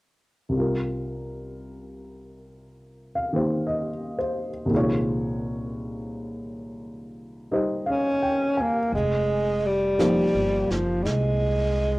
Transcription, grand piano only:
0, 0, Header, 1, 2, 480
1, 0, Start_track
1, 0, Key_signature, -4, "minor"
1, 0, Tempo, 1061947
1, 243, Time_signature, 4, 2, 24, 8
1, 722, Tempo, 1039861
1, 3122, Tempo, 1063830
1, 5463, End_track
2, 0, Start_track
2, 0, Title_t, "Grand piano"
2, 0, Program_c, 0, 0
2, 222, Note_on_c, 0, 36, 27
2, 235, Note_on_c, 0, 48, 23
2, 249, Note_on_c, 0, 55, 25
2, 258, Note_on_c, 0, 65, 24
2, 271, Note_on_c, 0, 70, 29
2, 330, Control_c, 0, 64, 127
2, 1440, Note_on_c, 0, 77, 30
2, 1519, Note_on_c, 0, 51, 27
2, 1523, Note_on_c, 0, 58, 25
2, 1529, Note_on_c, 0, 67, 26
2, 1536, Note_on_c, 0, 72, 32
2, 1677, Note_on_c, 0, 75, 32
2, 1781, Note_off_c, 0, 77, 0
2, 1910, Note_off_c, 0, 72, 0
2, 1917, Note_on_c, 0, 72, 35
2, 2062, Note_off_c, 0, 75, 0
2, 2127, Note_off_c, 0, 36, 0
2, 2133, Note_on_c, 0, 36, 36
2, 2146, Note_off_c, 0, 51, 0
2, 2146, Note_on_c, 0, 46, 32
2, 2153, Note_on_c, 0, 51, 34
2, 2155, Note_off_c, 0, 48, 0
2, 2158, Note_off_c, 0, 58, 0
2, 2160, Note_off_c, 0, 67, 0
2, 2162, Note_off_c, 0, 55, 0
2, 2164, Control_c, 0, 64, 0
2, 2165, Note_on_c, 0, 56, 33
2, 2166, Note_off_c, 0, 65, 0
2, 2173, Note_off_c, 0, 70, 0
2, 2174, Note_on_c, 0, 65, 36
2, 2184, Note_on_c, 0, 73, 41
2, 2234, Control_c, 0, 64, 127
2, 2259, Note_off_c, 0, 72, 0
2, 3445, Note_on_c, 0, 55, 26
2, 3447, Note_on_c, 0, 75, 28
2, 3449, Note_on_c, 0, 63, 27
2, 3453, Note_on_c, 0, 72, 33
2, 3603, Note_on_c, 0, 77, 30
2, 3695, Note_off_c, 0, 75, 0
2, 3766, Note_on_c, 0, 79, 31
2, 3911, Note_off_c, 0, 77, 0
2, 3923, Note_on_c, 0, 80, 34
2, 4015, Note_off_c, 0, 79, 0
2, 4071, Note_off_c, 0, 36, 0
2, 4077, Note_off_c, 0, 46, 0
2, 4080, Note_off_c, 0, 51, 0
2, 4082, Note_off_c, 0, 55, 0
2, 4084, Note_off_c, 0, 63, 0
2, 4086, Note_off_c, 0, 56, 0
2, 4087, Note_off_c, 0, 72, 0
2, 4090, Control_c, 0, 64, 0
2, 4091, Note_off_c, 0, 65, 0
2, 4096, Note_off_c, 0, 73, 0
2, 4157, Control_c, 0, 64, 127
2, 4174, Note_off_c, 0, 80, 0
2, 4563, Note_on_c, 0, 53, 35
2, 4568, Note_on_c, 0, 58, 32
2, 4568, Note_on_c, 0, 63, 33
2, 4570, Note_on_c, 0, 67, 32
2, 4571, Note_on_c, 0, 72, 37
2, 5463, Note_off_c, 0, 53, 0
2, 5463, Note_off_c, 0, 58, 0
2, 5463, Note_off_c, 0, 63, 0
2, 5463, Note_off_c, 0, 67, 0
2, 5463, Note_off_c, 0, 72, 0
2, 5463, End_track
0, 0, End_of_file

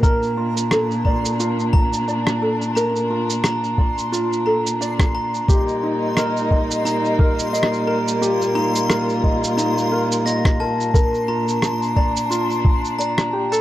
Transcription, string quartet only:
0, 0, Header, 1, 2, 480
1, 0, Start_track
1, 0, Key_signature, -2, "major"
1, 0, Tempo, 681818
1, 23, Time_signature, 4, 2, 24, 8
1, 9580, End_track
2, 0, Start_track
2, 0, Title_t, "String quartet"
2, 0, Program_c, 0, 48
2, 0, Note_on_c, 0, 46, 77
2, 20, Note_on_c, 0, 62, 80
2, 3833, Note_off_c, 0, 62, 0
2, 3835, Note_off_c, 0, 46, 0
2, 3863, Note_on_c, 0, 58, 74
2, 3863, Note_on_c, 0, 63, 91
2, 3864, Note_on_c, 0, 46, 75
2, 3864, Note_on_c, 0, 55, 74
2, 5764, Note_off_c, 0, 63, 0
2, 5784, Note_on_c, 0, 65, 81
2, 7675, Note_off_c, 0, 55, 0
2, 7675, Note_off_c, 0, 58, 0
2, 7684, Note_off_c, 0, 65, 0
2, 7702, Note_on_c, 0, 62, 80
2, 9580, Note_off_c, 0, 46, 0
2, 9580, Note_off_c, 0, 62, 0
2, 9580, End_track
0, 0, End_of_file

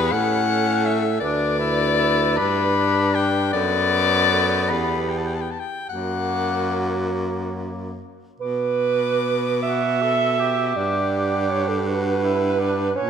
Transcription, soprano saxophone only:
0, 0, Header, 1, 2, 480
1, 0, Start_track
1, 0, Key_signature, 2, "minor"
1, 0, Tempo, 732601
1, 798, Time_signature, 6, 3, 24, 8
1, 798, Tempo, 775194
1, 3198, Tempo, 827586
1, 5118, Tempo, 805369
1, 6078, Tempo, 735294
1, 8090, End_track
2, 0, Start_track
2, 0, Title_t, "Soprano saxophone"
2, 0, Program_c, 0, 64
2, 0, Note_on_c, 0, 71, 118
2, 80, Note_on_c, 0, 78, 117
2, 90, Note_off_c, 0, 71, 0
2, 560, Note_on_c, 0, 76, 91
2, 569, Note_off_c, 0, 78, 0
2, 782, Note_off_c, 0, 76, 0
2, 786, Note_on_c, 0, 74, 115
2, 1514, Note_on_c, 0, 83, 106
2, 1523, Note_off_c, 0, 74, 0
2, 1992, Note_on_c, 0, 79, 95
2, 2001, Note_off_c, 0, 83, 0
2, 2225, Note_off_c, 0, 79, 0
2, 2229, Note_on_c, 0, 74, 122
2, 2951, Note_on_c, 0, 83, 92
2, 2961, Note_off_c, 0, 74, 0
2, 3196, Note_on_c, 0, 79, 67
2, 3205, Note_off_c, 0, 83, 0
2, 3244, Note_on_c, 0, 81, 65
2, 3253, Note_off_c, 0, 79, 0
2, 3297, Note_on_c, 0, 79, 69
2, 3306, Note_off_c, 0, 81, 0
2, 3343, Note_on_c, 0, 81, 71
2, 3352, Note_off_c, 0, 79, 0
2, 3385, Note_on_c, 0, 79, 65
2, 3393, Note_off_c, 0, 81, 0
2, 3438, Note_on_c, 0, 81, 64
2, 3447, Note_off_c, 0, 79, 0
2, 3489, Note_on_c, 0, 79, 82
2, 3498, Note_off_c, 0, 81, 0
2, 3656, Note_off_c, 0, 79, 0
2, 3659, Note_on_c, 0, 78, 98
2, 4374, Note_off_c, 0, 78, 0
2, 5126, Note_on_c, 0, 86, 79
2, 6056, Note_off_c, 0, 86, 0
2, 6096, Note_on_c, 0, 76, 56
2, 6579, Note_on_c, 0, 78, 67
2, 6589, Note_off_c, 0, 76, 0
2, 7288, Note_off_c, 0, 78, 0
2, 7292, Note_on_c, 0, 78, 63
2, 7985, Note_off_c, 0, 78, 0
2, 8010, Note_on_c, 0, 78, 66
2, 8090, Note_off_c, 0, 78, 0
2, 8090, End_track
0, 0, End_of_file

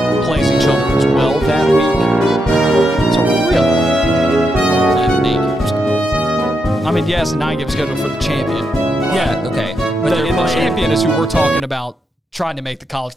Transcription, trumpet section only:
0, 0, Header, 1, 2, 480
1, 0, Start_track
1, 0, Tempo, 522193
1, 339, Time_signature, 2, 2, 24, 8
1, 10662, End_track
2, 0, Start_track
2, 0, Title_t, "Trumpet section"
2, 0, Program_c, 0, 61
2, 0, Note_on_c, 0, 75, 126
2, 335, Note_on_c, 0, 73, 127
2, 343, Note_off_c, 0, 75, 0
2, 1022, Note_off_c, 0, 73, 0
2, 1056, Note_on_c, 0, 71, 116
2, 1299, Note_off_c, 0, 71, 0
2, 1304, Note_on_c, 0, 70, 127
2, 1542, Note_off_c, 0, 70, 0
2, 1544, Note_on_c, 0, 73, 127
2, 2023, Note_off_c, 0, 73, 0
2, 2024, Note_on_c, 0, 71, 120
2, 2131, Note_off_c, 0, 71, 0
2, 2269, Note_on_c, 0, 70, 127
2, 2712, Note_off_c, 0, 70, 0
2, 2752, Note_on_c, 0, 82, 127
2, 2986, Note_on_c, 0, 79, 125
2, 2987, Note_off_c, 0, 82, 0
2, 3208, Note_off_c, 0, 79, 0
2, 3236, Note_on_c, 0, 76, 127
2, 4154, Note_off_c, 0, 76, 0
2, 4183, Note_on_c, 0, 75, 127
2, 4519, Note_off_c, 0, 75, 0
2, 4557, Note_on_c, 0, 73, 111
2, 4665, Note_on_c, 0, 78, 113
2, 4671, Note_off_c, 0, 73, 0
2, 4773, Note_off_c, 0, 78, 0
2, 4905, Note_on_c, 0, 76, 95
2, 5128, Note_off_c, 0, 76, 0
2, 5141, Note_on_c, 0, 75, 127
2, 6787, Note_off_c, 0, 75, 0
2, 7061, Note_on_c, 0, 73, 113
2, 7286, Note_off_c, 0, 73, 0
2, 7297, Note_on_c, 0, 76, 104
2, 7524, Note_off_c, 0, 76, 0
2, 7540, Note_on_c, 0, 73, 100
2, 7782, Note_off_c, 0, 73, 0
2, 7787, Note_on_c, 0, 75, 101
2, 8024, Note_on_c, 0, 76, 109
2, 8026, Note_off_c, 0, 75, 0
2, 8247, Note_off_c, 0, 76, 0
2, 8275, Note_on_c, 0, 78, 106
2, 8493, Note_off_c, 0, 78, 0
2, 8518, Note_on_c, 0, 76, 105
2, 8623, Note_off_c, 0, 76, 0
2, 8744, Note_on_c, 0, 75, 101
2, 8852, Note_off_c, 0, 75, 0
2, 8982, Note_on_c, 0, 73, 117
2, 9090, Note_off_c, 0, 73, 0
2, 9214, Note_on_c, 0, 76, 101
2, 9324, Note_off_c, 0, 76, 0
2, 9455, Note_on_c, 0, 75, 108
2, 9682, Note_off_c, 0, 75, 0
2, 9700, Note_on_c, 0, 73, 99
2, 9809, Note_off_c, 0, 73, 0
2, 9937, Note_on_c, 0, 73, 116
2, 10046, Note_off_c, 0, 73, 0
2, 10178, Note_on_c, 0, 71, 113
2, 10287, Note_off_c, 0, 71, 0
2, 10422, Note_on_c, 0, 73, 127
2, 10662, Note_off_c, 0, 73, 0
2, 10662, End_track
0, 0, End_of_file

